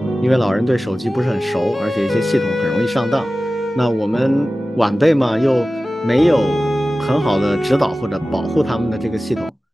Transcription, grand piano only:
0.00 4.10 G#2 soft
0.00 2.06 D#3 soft
0.00 4.13 F#3 soft
0.00 0.25 D#5 soft
0.05 4.14 B3 soft
0.05 4.15 F#4 soft
2.07 4.13 D#3 soft
2.07 4.13 G#3 soft
2.07 4.14 G#4 soft
4.13 6.19 A2 soft
4.13 6.19 E3 soft
4.13 6.19 G3 soft
4.13 6.19 C4 soft
4.13 6.20 B4 soft
6.18 8.25 D2 soft
6.18 8.25 D3 soft
6.18 8.23 E3 soft
6.22 8.27 C4 soft
6.22 8.28 F#4 soft
8.21 9.49 E2 soft
8.21 9.49 E3 soft
8.26 9.49 G#3 soft
8.26 9.49 C#4 soft
8.33 9.49 F#4 medium

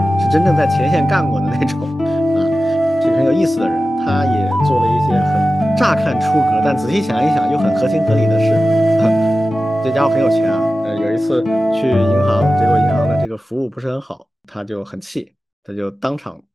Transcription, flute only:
0.00 1.68 G5 medium
2.01 3.54 E5 medium
3.59 4.12 G5 medium
4.10 4.53 F#5 medium
4.51 4.62 B5 soft
4.60 5.12 A5 medium
5.11 5.63 F#5 medium
5.62 6.12 E5 medium
6.12 6.80 F#5 medium
7.10 7.61 F#5 medium
7.60 9.52 E5 medium
9.53 11.17 E5 medium
11.47 11.88 E5 medium
11.88 11.95 E5 medium
11.94 12.44 D5 medium
12.42 12.92 F#5 medium
12.90 12.99 E5 medium
12.98 13.06 D5 medium
13.05 13.25 E5 medium

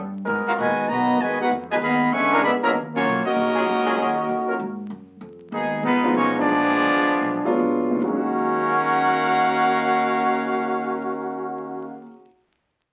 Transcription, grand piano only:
6.04 6.46 F3 medium
6.04 6.46 G#3 medium
6.04 6.47 B3 medium
6.04 6.47 D#4 medium
6.04 6.47 F4 medium
7.45 7.99 F#3 medium
7.45 7.99 G#3 medium
7.45 7.99 B3 medium
7.45 7.99 D4 medium
7.45 7.99 F4 medium
7.91 12.00 D#2 medium
7.95 12.05 D#3 medium
8.01 12.10 F#3 medium
8.06 12.15 G#3 medium
8.11 12.21 C#4 medium
8.16 12.25 F#4 medium

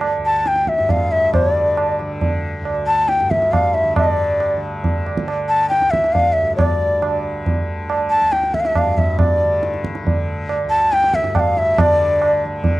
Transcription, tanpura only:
0.00 0.16 D2 soft
0.00 0.78 G2 soft
0.00 1.40 D3 medium
0.17 2.60 D2 medium
0.79 3.20 G2 medium
1.40 2.00 D3 medium
2.00 3.84 D3 medium
2.60 5.80 D2 medium
3.20 3.96 G2 medium
3.84 4.57 D3 medium
3.96 6.42 G2 soft
4.57 5.17 D3 medium
5.17 7.01 D3 medium
5.80 8.20 D2 medium
6.42 8.82 G2 medium
7.01 7.62 D3 medium
7.62 9.43 D3 medium
8.21 10.63 D2 medium
8.83 11.22 G2 medium
9.43 10.03 D3 medium
10.03 11.85 D3 medium
10.64 12.80 D2 medium
11.22 12.80 G2 medium
11.85 12.45 D3 medium
12.45 12.80 D3 medium

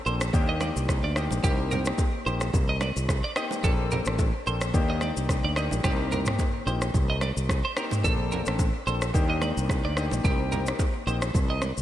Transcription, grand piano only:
0.06 0.24 A#3 medium
0.06 0.24 C4 medium
0.06 0.24 D4 medium
0.06 0.24 A4 medium
0.33 1.10 A#3 medium
0.33 1.10 D4 medium
0.33 1.10 D#4 medium
0.33 1.10 G4 loud
1.16 1.41 A#3 medium
1.16 1.42 D4 medium
1.16 1.42 D#4 medium
1.16 1.42 G4 medium
1.43 1.83 A#3 medium
1.43 1.83 C4 medium
1.43 1.83 D#4 medium
1.43 1.83 G4 loud
1.86 2.02 A#3 medium
1.86 2.02 C4 medium
1.86 2.02 D#4 medium
1.86 2.02 G4 medium
2.26 2.44 A#3 medium
2.26 2.44 C4 medium
2.26 2.44 D#4 medium
2.26 2.44 G4 medium
3.36 3.62 A#3 medium
3.36 3.62 C4 medium
3.36 3.62 D#4 medium
3.36 3.62 G4 medium
3.64 4.03 A#3 medium
3.64 4.03 C4 medium
3.64 4.03 D4 medium
3.64 4.03 A4 loud
4.06 4.22 A#3 medium
4.06 4.22 C4 medium
4.06 4.22 D4 medium
4.06 4.22 A4 medium
4.46 4.64 A#3 medium
4.46 4.64 C4 medium
4.46 4.65 D4 medium
4.46 4.65 A4 medium
4.74 5.50 A#3 medium
4.74 5.51 D4 medium
4.74 5.51 D#4 medium
4.74 5.51 G4 loud
5.56 5.82 A#3 medium
5.56 5.82 D4 medium
5.56 5.82 D#4 medium
5.56 5.82 G4 medium
5.84 6.23 A#3 medium
5.84 6.23 C4 medium
5.84 6.23 D#4 medium
5.84 6.23 G4 loud
6.27 6.42 A#3 medium
6.27 6.43 C4 medium
6.27 6.43 D#4 medium
6.27 6.43 G4 medium
6.67 6.85 A#3 medium
6.67 6.85 C4 medium
6.67 6.85 D#4 medium
6.67 6.85 G4 medium
7.77 8.02 A#3 medium
7.77 8.02 C4 medium
7.77 8.02 D#4 medium
7.77 8.02 G4 medium
8.04 8.43 A#3 medium
8.04 8.43 C4 medium
8.04 8.43 D4 medium
8.04 8.43 A4 loud
8.47 8.63 A#3 medium
8.47 8.63 C4 medium
8.47 8.63 D4 medium
8.47 8.63 A4 medium
8.87 9.05 A#3 medium
8.87 9.05 C4 medium
8.87 9.05 D4 medium
8.87 9.05 A4 medium
9.14 9.91 A#3 loud
9.14 9.91 D4 medium
9.14 9.91 D#4 medium
9.14 9.91 G4 loud
9.97 10.22 A#3 medium
9.97 10.22 D4 medium
9.97 10.22 D#4 medium
9.97 10.23 G4 medium
10.24 10.63 A#3 medium
10.24 10.64 C4 medium
10.24 10.64 D#4 medium
10.24 10.64 G4 loud
10.67 10.83 A#3 medium
10.67 10.83 C4 medium
10.67 10.83 D#4 medium
10.67 10.83 G4 medium
11.07 11.25 A#3 medium
11.07 11.25 C4 medium
11.07 11.25 D#4 medium
11.07 11.25 G4 medium

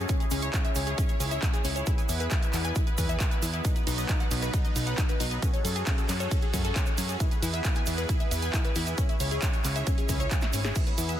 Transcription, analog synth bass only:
0.31 0.50 C#2 loud
0.76 0.94 C#2 loud
1.20 1.39 C#2 medium
1.65 1.83 C#2 medium
2.09 2.28 E2 loud
2.53 2.72 E2 loud
2.98 3.17 E2 medium
3.42 3.61 E2 medium
3.87 4.06 B1 loud
4.31 4.50 B1 loud
4.76 4.94 B1 loud
5.20 5.39 B1 medium
5.65 5.83 F#2 loud
6.09 6.28 F#2 loud
6.54 6.72 F#2 loud
6.98 7.17 F#2 medium
7.42 7.61 E2 loud
7.87 8.06 E2 loud
8.31 8.50 E2 medium
8.76 8.94 E2 medium
9.20 9.39 C#2 loud
9.65 9.83 C#2 loud
10.09 10.28 C#2 loud
10.54 10.72 G#1 loud
10.98 11.17 E2 loud

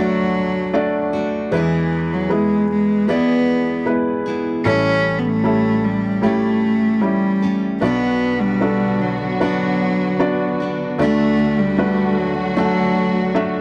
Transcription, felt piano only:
0.00 1.49 D2 soft
0.00 1.49 D3 soft
0.00 0.73 A3 medium
0.00 0.74 D4 medium
0.00 0.74 F#4 medium
0.00 1.54 A4 medium
0.00 0.75 D5 medium
0.73 1.48 A3 medium
0.73 1.48 D4 medium
0.73 1.48 F#4 medium
0.73 1.49 D5 medium
1.51 4.62 E2 medium
1.51 4.62 E3 soft
1.51 2.26 G#3 medium
1.51 2.26 B3 medium
1.51 2.27 E4 medium
1.51 2.27 B4 medium
2.29 3.04 G#3 medium
2.29 3.05 B3 medium
2.29 3.05 E4 soft
2.29 3.05 G#4 medium
3.08 3.83 G#3 medium
3.08 3.83 B3 medium
3.08 3.84 E4 medium
3.08 3.84 D5 medium
3.86 4.61 G#3 medium
3.86 4.61 B3 medium
3.86 4.62 E4 medium
3.86 4.62 B4 medium
4.65 7.78 A1 soft
4.65 7.78 A2 soft
4.65 5.40 G3 medium
4.65 5.41 C#4 medium
4.65 5.41 E4 medium
4.65 5.41 A4 medium
5.44 6.19 G3 medium
5.44 6.19 C#4 medium
5.44 6.20 E4 soft
5.44 6.20 A4 medium
6.22 6.98 G3 medium
6.22 6.98 C#4 medium
6.22 6.99 E4 soft
6.22 6.99 G4 medium
7.01 7.78 G3 medium
7.01 7.78 C#4 soft
7.01 7.78 E4 soft
7.01 7.79 G4 medium
7.81 10.96 B1 soft
7.81 10.96 B2 soft
7.81 8.57 B3 medium
7.81 8.58 D4 soft
7.81 8.58 F#4 soft
7.81 8.58 D5 medium
8.61 9.37 B3 medium
8.61 9.37 D4 soft
8.61 9.37 F#4 soft
8.61 9.38 A4 medium
9.40 10.16 B3 medium
9.40 10.16 D4 medium
9.40 10.16 F#4 medium
9.40 10.17 D5 medium
10.19 10.95 B3 medium
10.19 10.95 D4 medium
10.19 10.96 F#4 medium
10.19 10.96 D5 medium
10.98 13.60 D2 soft
10.98 13.60 D3 soft
10.98 11.74 A3 medium
10.98 11.74 D4 medium
10.98 11.75 F#4 medium
10.98 11.75 D5 medium
11.78 12.53 A3 medium
11.78 12.53 D4 medium
11.78 12.53 F#4 medium
11.78 12.54 B4 medium
12.56 13.31 A3 medium
12.56 13.31 D4 medium
12.56 13.32 F#4 medium
12.56 13.32 A4 medium
13.35 13.60 A3 medium
13.35 13.60 D4 medium
13.35 13.60 F#4 medium
13.35 13.60 E5 medium

